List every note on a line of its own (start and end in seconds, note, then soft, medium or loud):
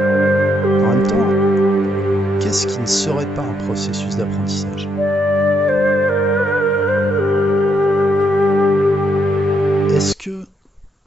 0.00 4.06 G2 medium
0.00 4.06 D3 medium
0.00 0.65 C5 medium
0.64 2.51 G4 medium
4.07 10.12 G2 medium
4.07 10.12 D3 medium
4.97 5.70 D5 medium
5.68 6.10 C5 medium
6.09 6.89 A#4 medium
6.88 7.12 C5 medium
7.11 7.20 A#4 soft
7.19 10.12 G4 medium